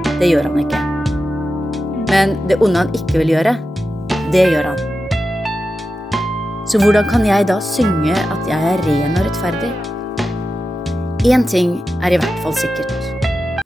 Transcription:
Already playing: tonewheel organ A3 C4 E4 F#4
0.04 fingered electric bass D2, lead electric guitar D4, snare, closed hi-hat
0.72 fingered electric bass D2, lead electric guitar D4, snare, closed hi-hat
1.05 fingered electric bass D2, tonewheel organ F#3 A3 C4 E4, kick, closed hi-hat
1.73 closed hi-hat
2.07 fingered electric bass D2, snare, closed hi-hat
2.74 fingered electric bass A1, closed hi-hat
3.09 fingered electric bass D3, kick, closed hi-hat
3.76 fingered electric bass A1, closed hi-hat
4.09 fingered electric bass D2, lead electric guitar A4, snare, closed hi-hat
4.44 lead electric guitar C5
4.77 fingered electric bass B1, closed hi-hat
5.10 fingered electric bass A1, tonewheel organ A3 C#4 E4 G4, lead electric guitar E5, kick, closed hi-hat
5.45 lead electric guitar A5
5.79 closed hi-hat
6.11 fingered electric bass A1, lead electric guitar C6, snare, closed hi-hat
6.79 fingered electric bass E2, lead electric guitar G5, closed hi-hat
7.14 fingered electric bass A2, kick, closed hi-hat
7.80 fingered electric bass E2, harmonica A4 C#5 E5, closed hi-hat
8.15 fingered electric bass A1, harmonica C5, snare, closed hi-hat
8.53 harmonica A4
8.82 fingered electric bass A1, closed hi-hat
8.87 harmonica G4
9.15 fingered electric bass A1, tonewheel organ A3 C#4 E4 G4, kick, closed hi-hat
9.20 harmonica E4
9.52 harmonica C#4
9.84 closed hi-hat
10.18 fingered electric bass A1, snare, closed hi-hat
10.86 fingered electric bass E2, closed hi-hat
11.19 fingered electric bass A2, kick, closed hi-hat
11.87 fingered electric bass E2, closed hi-hat
12.20 fingered electric bass A1, lead electric guitar A4, snare, closed hi-hat
12.56 lead electric guitar C5
12.89 fingered electric bass B1, snare, closed hi-hat
13.21 fingered electric bass E1, tonewheel organ F#3 B3 D4 G#4, lead electric guitar E5, kick, closed hi-hat
13.58 lead electric guitar G5

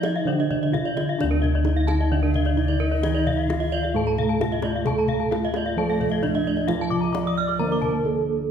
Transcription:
Already playing: bronze metallophone F3 D#4, kettle gongs F4
0.03 bronze metallophone D#5, kendang high
0.16 bronze metallophone F5, kendang slap
0.25 kettle gongs D3, bronze metallophone D3 D4 D5
0.39 bronze metallophone D#5, kendang slap
0.51 bronze metallophone D5, kendang low
0.63 bronze metallophone D#5, kendang slap
0.72 kettle gongs D#4, bronze metallophone F4 F5, kendang high, kendang low
0.85 bronze metallophone D5, kendang slap
0.97 bronze metallophone D#5, kendang high
1.09 bronze metallophone F5, kendang slap
1.18 bronze metallophone D3 D4 D5, kettle gongs D4, kendang high, kendang low
1.23 kettle gongs D2
1.31 bronze metallophone A#4, kendang slap
1.42 bronze metallophone D#5, kendang low
1.55 bronze metallophone D5, kendang slap
1.64 bronze metallophone D#4 D#5, kettle gongs D#4, kendang high
1.76 bronze metallophone F5, kendang slap
1.87 bronze metallophone A5, kendang high
1.96 xiao D5
2.00 bronze metallophone D#5, kendang slap
2.11 bronze metallophone D3 D4 D5
2.18 xiao F5
2.22 bronze metallophone A#4, kendang slap
2.34 bronze metallophone D#5, kendang low
2.45 bronze metallophone D5, kendang slap
2.57 kettle gongs D#4, bronze metallophone D#4 D#5, xiao D5, kendang low
2.68 bronze metallophone D5, kendang slap
2.80 bronze metallophone A#4, xiao D#5
2.91 bronze metallophone D5, kendang slap
3.03 bronze metallophone D#3 D#4 D#5, kettle gongs D#4, kendang high, kendang low
3.15 bronze metallophone D5, kendang slap
3.27 bronze metallophone F5, kendang low
3.33 xiao E5
3.37 bronze metallophone D#5, kendang slap
3.45 kettle gongs D#4, xiao F5
3.50 bronze metallophone F4 F5, kendang high
3.60 bronze metallophone D#5
3.72 bronze metallophone D5
3.83 bronze metallophone F5, kendang slap
3.94 kettle gongs A2, bronze metallophone A3 A4 A5
4.07 bronze metallophone A#5, kendang slap
4.18 bronze metallophone F5, kendang low
4.29 bronze metallophone A5, kendang slap
4.40 kettle gongs D#4, bronze metallophone F4 F5, kendang high, kendang low
4.52 bronze metallophone D#5, kendang slap
4.62 bronze metallophone D5, kendang high
4.75 bronze metallophone F5, kendang slap
4.85 bronze metallophone A3 A4 A5, kettle gongs A4, kendang high, kendang low
4.98 bronze metallophone A#5, kendang slap
5.08 bronze metallophone F5, kendang low
5.20 bronze metallophone A5, kendang slap
5.31 kettle gongs D#4, bronze metallophone F4 F5, kendang high
5.43 bronze metallophone D#5, kendang slap
5.54 bronze metallophone D5, kendang high
5.65 xiao D#5, bronze metallophone F5, kendang slap
5.73 kettle gongs F3, xiao D5
5.77 bronze metallophone A3 A4 A5
5.89 bronze metallophone F5, kendang slap
6.00 bronze metallophone D5, kendang low
6.10 bronze metallophone D#5, xiao F5, kendang slap
6.23 bronze metallophone D4 D5, kettle gongs D#4, kendang low
6.27 xiao E5
6.35 bronze metallophone D#5, kendang slap
6.39 xiao D#5
6.47 bronze metallophone D5
6.57 bronze metallophone D#5, kendang slap
6.68 bronze metallophone F3 F4 F5, kettle gongs F4, xiao D5, kendang high, kendang low
6.80 bronze metallophone A5, kendang slap
6.87 xiao D5, bronze metallophone D6
6.91 kendang low
7.01 xiao D#5, bronze metallophone A#5, kendang slap
7.13 kettle gongs D#4, bronze metallophone D5 D6, kendang high
7.25 xiao D#5, bronze metallophone D#6, kendang slap
7.38 xiao D5, bronze metallophone F6
7.47 bronze metallophone D6, kendang slap
7.59 kettle gongs D3, bronze metallophone A#3 A#4 A#5
7.71 bronze metallophone D6, kendang slap
7.82 bronze metallophone A5, kendang low
8.04 kettle gongs D#4, bronze metallophone A4

